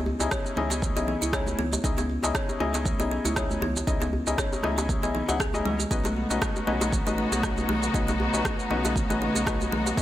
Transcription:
Already playing: C#2
0.06 muted conga, djembe bass
0.20 C#2 C#4 D#4 E4 G#4 D#5, djembe tone, shaker
0.31 C#5, kick, cross-stick, djembe bass, shaker
0.45 muted conga, djembe tone, shaker
0.56 C#2 C#4 D#4 E4 G#4 D#5, high conga, low conga
0.70 B3, djembe slap, djembe tone, shaker
0.82 kick, high conga, low conga, shaker
0.96 B1 B3 C#4 D#4 E4 G#4 D#5, muted conga, djembe tone, shaker
1.07 B3, high conga, low conga
1.21 C#2 E4, djembe tone, shaker
1.33 C#4 D#4 E4 G#4 C#5 D#5, kick, cross-stick, muted conga, shaker
1.46 high conga, djembe tone, shaker
1.59 C#2 B3, high conga, low conga
1.72 muted conga, djembe tone, shaker
1.84 C#2 C#4 D#4 E4 G#4 D#5, kick, shaker
1.98 B3, djembe slap, djembe tone, high conga, shaker
2.10 muted conga
2.23 C#2 C#4 D#4 E4 G#4 D#5, djembe slap, djembe tone, shaker
2.35 C#5, kick, cross-stick, shaker
2.49 muted conga, djembe tone, shaker
2.60 C#2 C#4 D#4 E4 G#4 D#5, high conga
2.74 B3, djembe slap, djembe tone, shaker
2.85 kick, high conga, low conga, shaker
3.00 B1 B3 C#4 D#4 E4 G#4 D#5, muted conga, djembe tone, shaker
3.11 B3
3.24 C#2 E4, high conga, djembe tone, shaker
3.36 C#4 D#4 E4 G#4 C#5 D#5, kick, cross-stick, shaker
3.51 djembe tone, high conga, shaker
3.61 C#2 B3, low conga, djembe bass
3.76 muted conga, djembe tone, shaker
3.87 C#2 C#4 D#4 E4 G#4 D#5, kick, shaker
4.01 B3, djembe slap, djembe tone, high conga, shaker
4.13 muted conga, djembe bass
4.27 C#2 C#4 D#4 E4 G#4 D#5, djembe tone, shaker
4.38 C#5, kick, cross-stick, djembe bass, shaker
4.53 muted conga, djembe tone, shaker
4.63 C#2 C#4 D#4 E4 G#4 D#5, cross-stick, high conga, low conga
4.78 B3, djembe slap, djembe tone, shaker
4.89 kick, high conga, low conga, shaker
5.03 B1 B3 C#4 D#4 E4 G#4 D#5, muted conga, djembe tone, shaker
5.14 B3, high conga, low conga
5.28 C#2 C#4 D#4 E4 G#4 B4 F#5, djembe tone, shaker
5.40 G#4, kick, cross-stick, muted conga, shaker
5.54 C#4 D#4 E4 G#4 D#5, djembe tone, high conga, shaker
5.65 C#2 G#3, high conga, low conga
5.79 muted conga, djembe tone, shaker
5.91 B1 C#3 B3 C#4 D#4 F#4 B4 D#5, kick, shaker
6.04 A3, djembe slap, high conga, djembe tone, shaker
6.16 muted conga
6.30 B1 C#4 D#4 F#4 B4 D#5, djembe slap, djembe tone, shaker
6.42 B4, kick, cross-stick, shaker
6.56 muted conga, djembe tone, shaker
6.67 B1 B3 C#4 D#4 F#4 B4 D#5, high conga
6.81 A3, djembe slap, djembe tone, shaker
6.92 kick, high conga, low conga, shaker
7.07 A1 A3 C#4 D#4 F#4 B4 D#5, muted conga, djembe tone, shaker
7.18 A3
7.32 B1 B3, djembe tone, high conga, shaker
7.43 C#4 D#4 F#4 B4 D#5, kick, cross-stick, shaker
7.57 high conga, djembe tone, shaker
7.69 B1 A3, low conga, djembe bass
7.82 muted conga, djembe tone, shaker
7.94 B1 B3 C#4 D#4 F#4 B4 D#5, kick, shaker
8.08 A3, djembe slap, djembe tone, high conga, shaker
8.20 muted conga, djembe bass
8.34 B1 C#4 D#4 F#4 B4 D#5, djembe tone, shaker
8.45 B4, kick, cross-stick, djembe bass, shaker
8.59 muted conga, djembe tone, shaker
8.70 B1 B3 C#4 D#4 F#4 B4 D#5, high conga, low conga
8.85 A3, djembe slap, djembe tone, shaker
8.96 kick, high conga, low conga, shaker
9.10 A1 A3 C#4 D#4 F#4 B4 D#5, muted conga, djembe tone, shaker
9.21 A3, high conga, low conga
9.34 B1 B3, djembe tone, shaker
9.47 C#4 D#4 F#4 B4 D#5, kick, cross-stick, shaker
9.61 high conga, djembe tone, shaker
9.72 B1 A3, high conga, low conga
9.86 muted conga, djembe tone, shaker
9.97 B1 B3 C#4 D#4 F#4 B4 D#5, kick, shaker

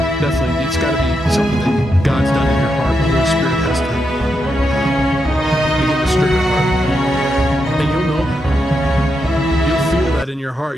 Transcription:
Already playing: E3 G#3 E4 G#4 B4 E5
0.20 E2, taiko mid
0.33 taiko
0.45 E2 E3 E4 E5
0.73 E2
0.99 E2, taiko
1.13 taiko mid
1.25 E2 G#3 G#4 G#5, taiko mid
1.39 taiko mid
1.51 E2, taiko low-mid
1.66 taiko high
1.78 E2, taiko low-mid
1.92 taiko low
2.04 C#2 C#3 G#3 C#4 G#4 C#5, taiko
2.32 C#2, taiko mid
2.46 taiko
2.58 C#2, taiko mid
2.85 C#2 E3 E4 E5, taiko
2.99 taiko mid
3.12 C#2, taiko
3.38 C#2, taiko mid
3.52 taiko
3.64 C#2 B2 B3 B4
3.93 C#2
4.18 C#2, taiko
4.33 taiko mid
4.45 C#2 C#3 C#4 C#5
4.59 taiko
4.72 C#2
4.85 taiko mid
4.98 C#2, taiko
5.12 taiko mid
5.25 B1 D#3 B3 D#4 F#4 B4 D#5, taiko
5.50 B1, taiko mid
5.65 taiko
5.77 B1, taiko mid
6.04 B1 F#3 F#4 F#5, taiko
6.18 taiko mid
6.31 B1, taiko
6.58 B1, taiko mid
6.71 taiko
6.84 B1 C#3 C#4 C#5
7.11 B1
7.38 B1, taiko
7.51 taiko mid
7.64 B1 D#3 D#4 D#5
7.78 taiko
7.92 B1
8.05 taiko mid
8.18 B1 B2 B3 B4, taiko
8.32 taiko mid
8.43 C#2 C#3 C#4 G#4 C#5 E5, taiko
8.71 C#2, taiko mid
8.84 taiko
8.97 C#2, taiko mid
9.23 C#2 E3 E4 E5, taiko
9.37 taiko mid
9.51 C#2, taiko
9.78 C#2, taiko mid
9.91 taiko
10.03 C#2 B2 B3 B4

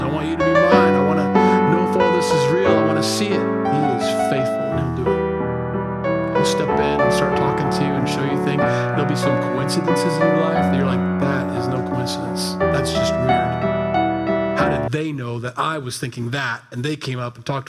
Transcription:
Already playing: E2 G3 D4 E4
0.40 C#5
0.55 D5
0.71 G2 F#4 B4
1.35 F#3 G3 B3 A4
2.00 B4
2.31 B4
2.65 A2 G4 C#5
3.31 G3 A3 C#4
3.65 G5
3.83 F#5
4.01 E5
4.19 F#5
4.37 E5
4.72 E2
5.06 G3 G4 B4
5.40 B2
5.74 G3
6.04 E3 C#5
6.35 G3 B4
6.68 D2 F#4 A4
6.99 F#3 D5
7.32 A2 F#4 A4
7.65 F#3
7.97 D3
8.29 F#3
8.58 B2 F#4 D5
8.94 F#3
9.22 D4 C#5
9.57 F#3
9.88 D4 B4
10.21 F#3 D5
10.55 F#2 D5 F#5
10.89 F#3
11.21 D4
11.56 F#3
11.91 D4
12.27 F#3
12.60 E2 G4 D5
12.95 G3 E5
13.29 B2 F#5
13.61 G3 E5
13.94 E3 F#5
14.27 G3 E5
14.58 D2 F#4 D5

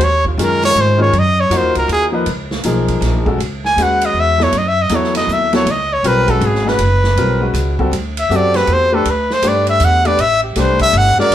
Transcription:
0.00 D#2 C#5, ride
0.25 F4, kick
0.37 F#2 D#3 G#3 C#4 F4, hi-hat pedal, ride
0.42 A#4
0.63 C#5, snare, ride
0.75 G#2, ride
0.81 C5
0.98 D#3 G#3 C#4 F4
1.02 C#5
1.13 F#2, ride
1.19 D#5
1.40 C#5
1.50 F2 A#3 D#4 F4 F#4, hi-hat pedal, ride
1.57 C5
1.63 D#2
1.75 C#2 A#4, ride
1.88 D#2, ride
1.92 G#4
2.12 F3 A#3 D#4 B4
2.26 C#2, ride
2.51 snare
2.63 B1 F3 A#3 D#4 G#4, hi-hat pedal, ride
2.88 kick, ride
3.01 A#1, snare, ride
3.26 G#3 C#4 F#4 A4, kick
3.38 C#2, ride
3.65 G#5, snare
3.76 D#2 G#3 C#4 F#4 B4, hi-hat pedal, ride
3.82 F#5
4.01 D#5, ride
4.14 E2
4.20 E5
4.38 F#3 B3 E4 A4, snare
4.43 C#5
4.52 F#2, ride
4.58 D#5
4.68 E5
4.82 D#5
4.89 E2 F#3 B3 E4 A4, hi-hat pedal, ride
4.95 C#5
5.04 snare
5.15 D#5, snare, ride
5.27 D#2, hi-hat pedal
5.33 E5
5.52 F#3 B3 E4 A4 C#5, snare, ride
5.65 C#2, ride
5.71 D#5
5.93 C#5
6.03 B1 G3 C4 F4 A#4, hi-hat pedal, ride
6.07 B4
6.27 G#3 C#4 F#4 A4 B4, kick, ride
6.41 G#1, ride
6.46 G#4
6.55 snare
6.65 G#3 C#4 F#4 B4, snare
6.79 F#1, ride
7.04 snare
7.16 B1 G3 C4 F4 A#4, ride
7.41 G#3 C#4 F#4 B4
7.54 C#2, hi-hat pedal, ride
7.79 G3 C4 F#4 A4, kick
7.91 D2, ride
8.17 E5, ride
8.29 F#2 C4 F#4 G4 A4, hi-hat pedal
8.36 D5
8.54 B4, snare, ride
8.67 E2, ride
8.73 C5
8.92 A3 D4 G4 A4 B4
9.05 D2, ride
9.10 B4
9.30 C5, snare
9.42 G2 A3 D4 G4 B4, hi-hat pedal, ride
9.48 D5
9.67 E5, ride
9.80 E2, hi-hat pedal, ride
9.84 F#5
10.05 A3 D4 G4 B4 D5, ride
10.18 A1 E5, ride
10.43 G4
10.56 C2 A3 D4 G4 B4 C5, snare, hi-hat pedal, ride
10.79 E5, kick, ride
10.93 G1, ride
10.97 F#5
11.06 snare
11.18 G#3 C#4 F#4 A#4 D5, snare
11.30 A#1

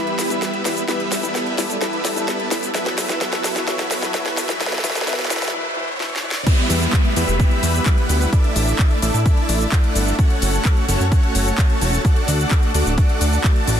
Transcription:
Already playing: G3 B3 E4 G4 B4 E5 B5, riser
0.07 closed hi-hat
0.19 E2, snare, open hi-hat, shaker
0.30 E3 G3 B3 E4, closed hi-hat, shaker
0.42 snare, closed hi-hat, shaker
0.54 closed hi-hat
0.65 E2 E3 G3 B3 E4 B4 E5, snare, open hi-hat, shaker
0.77 closed hi-hat, shaker
0.88 E3 G3 B3 E4 A4 B4 D5 E5 A5, snare, closed hi-hat, shaker
1.00 closed hi-hat
1.12 A1, snare, open hi-hat, shaker
1.23 E3 G3 B3 E4, closed hi-hat, shaker
1.35 snare, closed hi-hat, shaker
1.46 closed hi-hat
1.58 A1 E3 G3 B3 E4 B4 E5, snare, open hi-hat, shaker
1.70 A2, closed hi-hat, shaker
1.81 E3 G3 B3 E4 B4 E5, snare, closed hi-hat, shaker
1.93 closed hi-hat
2.05 A1, snare, open hi-hat, shaker
2.16 E3 G3 B3 E4, closed hi-hat, shaker
2.28 snare, closed hi-hat, shaker
2.40 closed hi-hat
2.51 A1 E3 G3 B3 E4 B4 E5, snare, open hi-hat, shaker
2.63 closed hi-hat, shaker
2.74 E3 F#3 B3 E4 F#4 B4 C#5 E5, snare, closed hi-hat, shaker
2.86 snare, closed hi-hat
2.98 F#1, snare, open hi-hat, shaker
3.09 E3 F#3 B3 E4, snare, closed hi-hat, shaker
3.20 E3 F#3 B3 E4 B4 E5, snare, closed hi-hat, shaker
3.33 snare, closed hi-hat
3.44 F#1, snare, open hi-hat, shaker
3.55 F#2 E3 F#3 B3 E4, snare, closed hi-hat, shaker
3.67 E3 F#3 B3 E4 B4 E5, snare, closed hi-hat, shaker
3.79 snare, closed hi-hat
3.91 F#1, snare, open hi-hat, shaker
4.02 E3 F#3 B3 E4, snare, closed hi-hat, shaker
4.13 E3 F#3 B3 E4 B4 E5, snare, closed hi-hat, shaker
4.26 snare, closed hi-hat
4.37 F#1, snare, open hi-hat, shaker
4.48 E3 F#3 B3 E4, snare, closed hi-hat, shaker
4.60 E3 F#3 B3 E4 B4 D5 E5, snare, closed hi-hat, shaker
4.66 snare
4.72 snare, closed hi-hat
4.78 snare
4.83 D2 E3 F#3 B3 E4 B4 E5, snare, open hi-hat, shaker
4.90 snare
4.95 snare, closed hi-hat, shaker
5.01 snare
5.06 E3 F#3 B3 E4 B4 E5, snare, closed hi-hat, shaker
5.13 snare
5.19 snare, closed hi-hat
5.25 snare
5.30 D2 E3 F#3 B3 E4 B4 E5, snare, open hi-hat, shaker
5.36 snare
5.42 D1, snare, closed hi-hat, shaker
5.48 snare
5.53 E3 F#3 B3 E4
5.76 E3 F#3 B3 E4
5.99 E3 F#3 B3 E4, snare
6.16 snare
6.23 E3 F#3 B3 E4
6.31 snare
6.47 G3 B3 E4 G4 B4 E5 B5, kick, closed hi-hat, crash, downlifter, shaker
6.58 closed hi-hat
6.70 E2, open hi-hat, shaker
6.81 closed hi-hat, shaker
6.93 kick, clap, closed hi-hat, shaker
7.05 closed hi-hat
7.16 E2 G3 B3 E4 B4 E5, open hi-hat, shaker
7.28 E1, closed hi-hat, shaker
7.40 G3 B3 E4 B4 E5, kick, closed hi-hat, shaker
7.51 closed hi-hat
7.63 E2, open hi-hat, shaker
7.75 closed hi-hat, shaker
7.86 G3 E4, kick, clap, closed hi-hat, shaker
7.98 closed hi-hat
8.09 D2, open hi-hat, shaker
8.21 closed hi-hat, shaker
8.33 A3 D4 E4 A4 D5 E5 A5, kick, closed hi-hat, shaker
8.44 closed hi-hat
8.56 A1, open hi-hat, shaker
8.68 closed hi-hat, shaker
8.79 kick, clap, closed hi-hat, shaker
8.91 closed hi-hat
9.02 A1 A3 D4 E4 D5 E5, open hi-hat, shaker
9.14 A2, closed hi-hat, shaker
9.26 A3 D4 E4 D5 E5, kick, closed hi-hat, shaker
9.37 closed hi-hat
9.49 A1, open hi-hat, shaker
9.61 closed hi-hat, shaker
9.72 A3 D4 E4 D5 F#5, kick, clap, closed hi-hat, shaker
9.84 closed hi-hat
9.95 G1, open hi-hat, shaker
10.07 closed hi-hat, shaker
10.19 A3 C#4 F#4 C#5, kick, closed hi-hat, shaker
10.30 closed hi-hat
10.42 F#1, open hi-hat, shaker
10.54 closed hi-hat, shaker
10.65 kick, clap, closed hi-hat, shaker
10.77 closed hi-hat
10.88 F#1 A3 C#4 F#4 C#5 F#5, open hi-hat, shaker
11.00 F#2, closed hi-hat, shaker
11.12 A3 C#4 F#4 C#5 F#5, kick, closed hi-hat, shaker
11.23 closed hi-hat
11.35 F#1, open hi-hat, shaker
11.47 closed hi-hat, shaker
11.58 C#4 C#5, kick, clap, closed hi-hat, shaker
11.70 closed hi-hat
11.81 E1, open hi-hat, shaker
11.93 closed hi-hat, shaker
12.05 A3 D4 F#4 D5 F#5, kick, closed hi-hat, shaker
12.16 closed hi-hat
12.28 D2, open hi-hat, shaker
12.40 closed hi-hat, shaker
12.51 kick, clap, closed hi-hat, shaker
12.63 closed hi-hat
12.74 D2 A3 D4 F#4 D5 F#5, open hi-hat, shaker
12.86 D1, closed hi-hat, shaker
12.98 A3 D4 F#4 D5, kick, closed hi-hat, shaker
13.09 closed hi-hat
13.21 D2, open hi-hat, shaker
13.33 closed hi-hat, shaker
13.44 A3 D4, kick, clap, closed hi-hat, shaker
13.56 closed hi-hat
13.67 A1, open hi-hat, shaker

